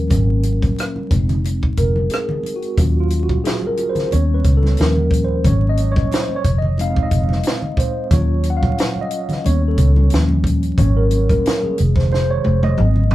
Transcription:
Already playing: D#2 F3 G3 C#4 A#4
0.10 G#1 F#3 A#3 C#4, kick, closed hi-hat, muted conga, low conga
0.43 closed hi-hat, muted conga
0.62 kick, closed hi-hat, high conga
0.78 cross-stick, closed hi-hat
0.96 high conga
1.11 F1 G#3 C4 D#4, kick, closed hi-hat, muted conga
1.29 closed hi-hat, low conga
1.44 closed hi-hat, muted conga
1.63 kick
1.77 F1 A#4, kick, closed hi-hat
1.96 high conga
2.10 G#4, closed hi-hat, muted conga
2.14 cross-stick
2.29 low conga
2.43 closed hi-hat, muted conga
2.56 F#4
2.62 closed hi-hat
2.77 D#2 F#3 C#4 F4, kick, closed hi-hat, low conga
3.00 F4
3.10 closed hi-hat, muted conga
3.23 F#4
3.29 kick, high conga
3.44 G#4, snare, closed hi-hat, muted conga
3.62 high conga
3.67 A#4
3.77 closed hi-hat, muted conga
3.89 C5
3.95 snare, closed hi-hat, low conga
4.11 D#2 G3 B3 C#4 C#5, closed hi-hat, muted conga
4.34 B4
4.44 C#2, kick, closed hi-hat, muted conga
4.57 A4
4.63 snare, high conga
4.77 D#2 F3 G3 C#4 A#4, closed hi-hat
4.81 snare
4.96 low conga
5.11 kick, closed hi-hat
5.25 C5
5.44 G#1 F#3 A#3 C#4 C#5, kick, closed hi-hat, low conga
5.69 D#5
5.77 closed hi-hat, muted conga
5.92 C#5
5.96 kick, high conga
6.12 C5, snare, closed hi-hat, muted conga
6.28 high conga
6.36 C#5
6.44 F1, kick, closed hi-hat, muted conga
6.58 D#5, low conga
6.78 G#3 C4 D#4 F5, closed hi-hat, muted conga
6.96 kick
7.03 D#5
7.11 F1, kick, closed hi-hat, muted conga
7.29 snare, high conga
7.43 closed hi-hat, muted conga
7.47 snare
7.62 low conga
7.77 C5, kick, closed hi-hat, muted conga
8.11 D#2 F#3 C#4 F4 C#5, kick, closed hi-hat, low conga
8.43 closed hi-hat
8.50 F#5
8.57 F5
8.63 kick, high conga
8.78 snare, closed hi-hat, muted conga
8.96 high conga
9.01 D#5
9.11 closed hi-hat
9.29 snare, closed hi-hat, low conga
9.44 D#2 G3 B3 C#4 C#5, closed hi-hat, muted conga
9.68 A4
9.78 C#2, kick, closed hi-hat
9.96 high conga
10.10 D#2 F3 G3 C#4, closed hi-hat
10.14 snare
10.29 low conga
10.44 kick, closed hi-hat, muted conga
10.63 closed hi-hat
10.78 G#1 F#3 A#3 C#4 C#5, kick, closed hi-hat, low conga
10.97 A#4
11.11 closed hi-hat, muted conga
11.29 A#4, kick, closed hi-hat, high conga
11.46 snare, closed hi-hat, muted conga
11.63 G#4, high conga
11.78 F1 C3 D#3 G#3, closed hi-hat
11.96 C5, kick, snare, low conga
12.12 C5, snare, muted conga
12.31 C#5
12.44 F1, high tom
12.63 D#5, high tom, high conga
12.78 G#1 F#3 A#3 C4, mid tom, muted conga
12.96 low conga
13.11 floor tom, muted conga

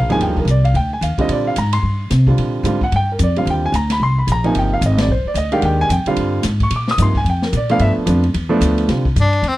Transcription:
Already playing: F5
0.00 A#1
0.09 G#1 G2 F3 A#3 D#4 G#4 G#5, ride
0.19 D#2 G5, ride
0.27 D2
0.37 A#1 A#4, kick
0.45 C2, hi-hat pedal, ride
0.50 D5
0.64 F5, ride
0.74 D2 G5, ride
0.93 G#5
1.01 D#2 F5, hi-hat pedal, ride
1.18 D3 G3 C4 F4 D#5, muted upright bass stroke, kick, ride
1.29 A#2 D5, ride
1.47 F5
1.56 G#2 A#5, hi-hat pedal, ride
1.73 C6, ride
1.83 G2
2.10 C3, snare, hi-hat pedal, ride
2.27 D3 G3 C4 F4, kick
2.38 A#2, ride
2.63 G#2 D3 G3 C4 F4, hi-hat pedal, ride
2.81 F#5, kick
2.92 G2, ride
2.96 G5
3.12 A#4
3.19 F2, hi-hat pedal, ride
3.23 D5
3.36 D3 G3 C4 F4 F5, ride
3.45 D#2, ride
3.50 G5
3.66 G#5
3.72 D2 A#5, hi-hat pedal, ride
3.90 B5, snare, ride
4.00 C2 C6
4.18 B5
4.27 A#1, hi-hat pedal, ride
4.32 A#5
4.44 C3 F3 A#3 D#4 G#5, ride
4.55 G1 G5, ride
4.73 F5
4.81 G#1, hi-hat pedal, ride
4.86 D#5
4.98 D5, snare, ride
5.09 A#1 C5
5.24 D5, muted upright bass stroke
5.34 D2 D#5, hi-hat pedal, ride
5.52 D#3 G#3 D4 G4 F5, ride
5.60 D#2 F#5, ride
5.65 G5
5.81 G#5
5.89 F2 G5, hi-hat pedal, ride
6.05 D3 G3 C4 F4 F5, muted upright bass stroke, ride
6.16 G2, ride
6.43 G#2, snare, hi-hat pedal, ride
6.60 C#6, kick, ride
6.71 A#2, ride
6.76 D6
6.88 D#6, snare
6.98 G2 C3 F3 A#3 D#4, hi-hat pedal, ride
7.02 C6
7.15 G#5, kick
7.24 F2, ride
7.30 G5
7.42 A#4, snare
7.52 A#2, hi-hat pedal, ride
7.57 D5
7.69 F3 A3 B3 D4 F5, ride
7.79 G2 E5, ride
7.97 muted upright bass stroke
8.06 F2 F3 A3 B3 D4, hi-hat pedal, ride
8.23 ride
8.34 E2, ride
8.49 F3 A3 B3 D4
8.61 D2, hi-hat pedal, ride
8.78 ride
8.88 C2 D3 G3 C4 F4, snare, ride
9.05 kick
9.16 G2, hi-hat pedal, ride
9.21 D4
9.33 ride
9.42 E2, ride
9.48 C4

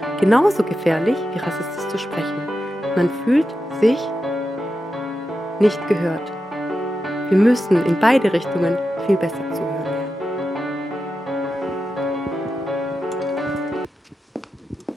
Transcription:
0.02 D3 D4 D5
0.19 D3 D4 D5
0.55 F#3 F#4 A4
0.90 D3 D4 D5
1.08 F#3 F#4 A4
1.42 D3 D4 D5
1.77 G3 G4 B4
2.12 D3 D4 D5
2.48 G3 G4 B4
2.82 C#3 C#4 C#5
3.01 C#3 C#4 C#5
3.35 E3 E4 A4
3.70 C#3 C#4 C#5
3.88 E3 E4 A4
4.23 C#3 C#4 C#5
4.58 E3 E4 A4
4.93 C#3 C#4 C#5
5.29 E3 E4 A4
5.64 D3 D4 D5
5.81 D3 D4 D5
6.16 F#3 F#4 A4
6.51 D3 D4 D5
6.69 F#3 F#4 A4
7.04 D3 D4 D5
7.39 G3 G4 A4
7.75 D3 D4 D5
8.09 G3 G4 A4
8.44 C#3 C#4 C#5
8.62 C#3 C#4 C#5
8.97 E3 E4 A4
9.32 C#3 C#4 C#5
9.50 E3 E4 A4
9.85 C#3 C#4 C#5
10.20 F#3 F#4 A4
10.38 C#3 C#4 C#5
10.55 D3 D4 D5
10.91 F#3 F#4 A4
11.26 C#3 C#4 C#5
11.44 C#3 C#4 C#5
11.62 F#3 F#4 A4
11.96 C#3 C#4 C#5
12.14 C#3 C#4 C#5
12.31 E3 E4 G4
12.66 C#3 C#4 C#5
13.01 F#3 F#4 A4
13.19 C#3 C#4 C#5
13.37 D3 D4 D5
13.72 F#3 F#4 A4

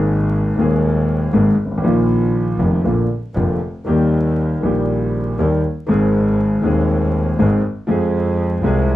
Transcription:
Already playing: G#1 G#2 D#3 G#3 A#3 G#4
0.57 D#1 D#2 D#3 G#3 A#3 G#4
1.33 G#1 G#2 D#3 G#3 A#3 G#4
1.59 G#1
1.65 G1
1.71 G#1
1.78 A1
1.82 A#1 A#2 D#3 F3 A#3
1.86 F4
2.59 F1 F2 D#3 F3 A#3 F4
2.84 A#1 A#2 D3 F3 A#3 F4
3.35 F1 F2 D3 F3 A#3 F4
3.85 D#2 D#3 G3 A#3
3.89 G4
4.61 A#1 A#2 D#3 G3 A#3
4.65 G4
5.38 D#2 D#3 G3 A#3 G4
5.87 G#1 G#2 D#3 G#3 C4
5.91 G#4
6.62 D#1 D#2 D#3 G#3 C4
6.66 G#4
7.39 G#1 G#2 D#3 G#3 C4 G#4
7.87 F2 F3 G#3 C4
7.91 G#4
8.62 C2 C3 F3 G#3 C4
8.66 G#4

